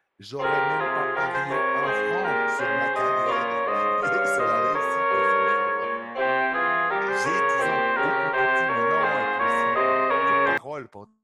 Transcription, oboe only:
0.44 A#4
0.80 G#4
1.17 A#4
1.34 C5
1.52 C#5
1.87 C5
2.24 A#4
2.60 C5
2.96 D#5
3.31 C#5
3.68 D#5
4.03 F5
4.39 D#5
4.75 C#5
6.20 C5
6.54 G#4
6.90 A#4
7.09 C5
7.26 C#5
7.62 C5
7.97 A#4
8.33 C5
8.69 C#5
9.05 C5
9.39 C#5
9.76 D#5
10.10 C#5
10.46 C5

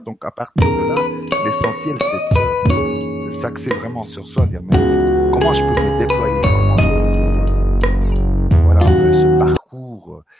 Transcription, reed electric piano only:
0.56 E3 B3 C#4
0.62 D#4 G#4
2.63 F#2 E3 A#3
2.67 C#4 D#4 F#4
2.77 G#4
4.70 E3 B3
4.74 C#4 D#4
4.78 G#4
6.76 E3 A#3
6.80 C#4 D#4 G4
6.90 G#4
8.83 A#2 F#3 C#4
8.88 D#4 F#4

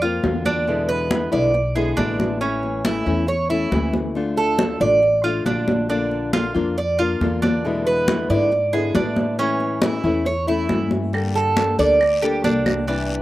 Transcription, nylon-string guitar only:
0.02 A#3 C4 F4
0.23 D3 A#3 C4 F4
0.67 B2 D3 G#3 B3 E4
1.10 D3 G#3 B3 E4
1.32 D3 G#3 B3 E4
1.54 muted nylon-string guitar stroke
1.76 D3 G#3 B3 E4
1.97 D3 G#3 B3 E4
2.41 E3 A3 C#4 E4
2.84 E3 A3 C#4 E4
3.06 A3 C#4 E4
3.27 muted nylon-string guitar stroke
3.49 A3 C#4 E4
3.71 E3 A3 C#4 E4
4.15 D3 A3 D4 F4
4.58 D3 A3 D4 F4
4.80 A3 D4 F4
5.02 muted nylon-string guitar stroke
5.24 A3 D4 F4
5.45 D3 A3 D4 F4
5.89 D3 A#3 D4 F4
6.33 D3 A#3 D4 F4
6.54 A#3 D4 F4
6.78 muted nylon-string guitar stroke
6.99 A#3 D4 F4
7.21 D3 A#3 D4 F4
7.64 B2 D3 G#3 B3 E4
8.07 D3 G#3 B3 E4
8.30 D3 G#3 B3 E4
8.52 muted nylon-string guitar stroke
8.73 D3 G#3 B3 E4
8.95 D3 G#3 B3 E4
9.39 E3 A3 C#4 E4
9.82 E3 A3 C#4 E4
10.04 A3 C#4 E4
10.27 muted nylon-string guitar stroke
10.47 A3 C#4 E4
10.68 E3 A3 C#4 E4
11.13 D3 G3 A#3 D4 A4
11.57 G3 A#3 D4 A4
11.79 G3 A#3 D4 A4
12.01 muted nylon-string guitar stroke
12.23 G3 A#3 D4 A4
12.44 G3 A#3 D4 A4
12.87 C3 E3 G3 D4 E4

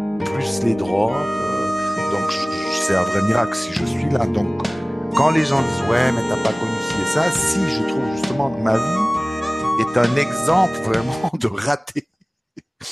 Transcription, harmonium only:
3.75 D3 G#3 A#3
5.55 C4
7.35 D#3 A#3 G4
10.92 D#3 A#3 G4

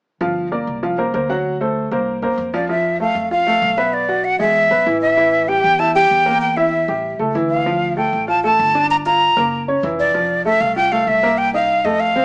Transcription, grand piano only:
0.21 F3 F4 F5
0.52 A#3 A#4 D5
0.83 F3 F4 F5
0.98 A#3 A#4 C5
1.14 A#3 A#4 C5
1.29 F#3 F#4 F#5
1.61 A3 A4 C5
1.92 A#3 A#4 C5
2.23 A#3 A#4 C5
2.54 F3 F4 F5
2.69 F3 F4
3.00 A3 A4
3.31 F4 F5
3.47 A3 A4
3.77 B3 B4
4.09 F#4 F#5
4.39 G#3 G#4
4.70 B3 B4
4.86 E3 E4
5.17 E3 E4
5.48 G3 G4
5.79 E4 E5
5.95 G3 G4
6.26 A#3 A#4
6.57 E4 E5
6.88 G3 G4
7.19 A3 A4
7.35 E3 E4
7.66 F3 F4
7.97 A3 A4
8.28 F4 F5
8.44 A3 A4
8.75 D4 D5
9.06 F4 F5
9.37 A#3 A#4
9.68 C#4 C#5
9.83 E3 E4
10.14 F3 F4
10.45 A3 A4
10.76 F4 F5
10.92 A3 A4
11.23 A#3 A#4
11.54 D#4 D#5
11.85 A3 A4
12.16 C4 C5

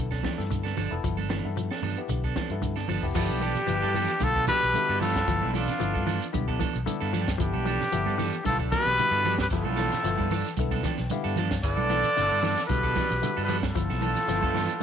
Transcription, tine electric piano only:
0.38 B3 E4 A4
0.91 B3 E4 A4
1.45 B3 E4 A4
1.98 B3 E4 G4
2.51 B3 E4 A4
3.03 B3 E4 G4
3.15 B3 E4 A4
3.66 B3 E4 B4
4.19 B3 E4 A4
4.75 B3 E4 A4
5.28 B3 E4 A4
5.79 B3 E4 A4
6.32 B3 E4 G4
6.86 B3 E4 A4 D5
7.04 F5
7.21 G5
7.39 B3 E4 A4
7.92 B3 E4 A4
8.47 B3 E4 A4
8.99 B3 E4 B4
9.53 B3 E4 A4
10.04 B3 E4 A4
10.59 B3 E4 A4
10.87 G5
11.11 B3 E4 G4 F5
11.65 B3 E4 B4
12.15 B3 E4 B4
12.68 B3 E4 A4
13.22 B3 E4 A4
13.75 B3 E4 A4
14.28 B3 E4 A4

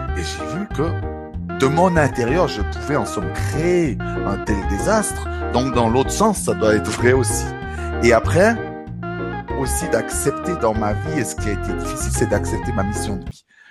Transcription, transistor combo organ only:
0.09 G4
0.40 D#4
0.55 F4
0.71 G4
1.49 F4
1.81 A#4
2.13 G#4
2.43 G4
2.76 F4
3.07 D#4
3.22 G4
4.00 F4
4.47 A#4
4.62 G#4
4.95 G4
5.26 F4
5.58 D#4
5.73 G4
6.51 F4
6.99 A#4
7.15 G#4
7.46 G4
7.78 F4
8.09 D#4
8.24 G4
9.03 F4
9.33 G#4
9.48 A#4
9.64 G#4
9.95 G4
10.11 F4
10.27 D#4
10.44 D#4
10.60 F4
10.74 G4
11.38 F4
11.68 F4
11.85 D#4
12.00 F4
12.16 G#4
12.31 A#4
12.47 A#4
12.63 G#4

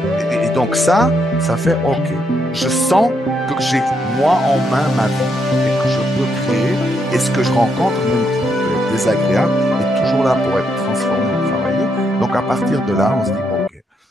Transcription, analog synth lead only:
0.04 D5
0.69 D5
2.62 C5
3.27 G5
3.92 F#5
4.24 E5
5.20 D5
7.79 A4
8.43 B4
9.07 D5
9.72 E5
10.37 D5
11.01 D5
12.95 E5
13.27 D5

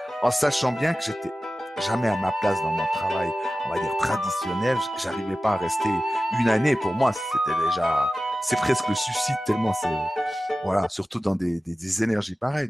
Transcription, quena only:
0.11 D#5
0.44 F#5
0.49 E5
1.79 A5
3.80 A5
4.12 D#6
4.17 D6
4.46 B5
5.49 A5 B5
6.50 G5
6.74 B5
6.80 A5
7.15 B5
7.31 D#6
7.47 D6
7.81 D#6
8.14 B5 C6
8.47 B5
8.97 A5
9.15 F#5
9.48 C6
9.53 B5
9.83 A5
10.16 F#5
10.84 A5

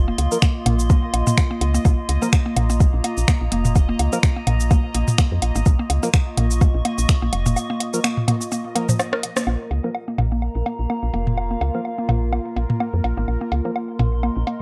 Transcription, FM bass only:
Already playing: F1
0.18 C#2
0.66 A#1
1.14 A#1
1.61 C#2
1.85 A#1
2.09 C#2
2.57 A#1
2.94 A#1
3.18 A#1
3.41 A#1
3.52 F1
3.99 C#2
4.47 A#1
4.95 A#1
5.32 F2
5.42 A#1
5.56 G#1
5.66 A#1
5.90 C#2
6.37 A#1
6.75 A#1
6.98 A#1
7.22 A#1
7.33 F1
9.47 A#1
9.71 C#2
10.18 A#1
10.55 A#1
10.79 A#1
11.03 A#1
11.14 F1
11.61 C#2
12.09 A#1
12.56 A#1
12.94 F2
13.04 A#1
13.17 G#1
13.28 A#1
13.52 C#2
13.99 A#1
14.37 A#1

